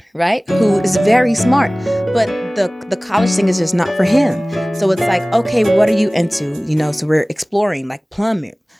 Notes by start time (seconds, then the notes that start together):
0.48 D3 F#3 C#4 E4 C#5
0.70 F#5
0.93 F#3 C#4 E4 D5
1.37 A2 F#3 C#4 E4 E5
1.86 C#5
2.07 B4
2.27 B3 D4 A4 C#5
3.17 F#3 D4 A4 C#5
3.85 G#4 D5
4.06 E3, shaker
4.13 D5
4.31 shaker
4.52 F4 G#4 D5
4.56 E5
4.75 shaker
4.97 B2 F4 G#4 D5, shaker
5.01 F5
5.19 shaker
5.45 D5
5.64 E4 G4 C#5, shaker
5.87 A3, shaker
6.10 shaker
6.31 E4 G4 C#5, shaker
6.54 shaker
6.77 D3 B3 E4 F#4, shaker
7.00 shaker
7.22 shaker
7.44 B3 E4 F#4, shaker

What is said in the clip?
Right, who is very smart, but the the college thing is just not for him. So it's like, okay, what are you into? You know, so we're exploring like plumber,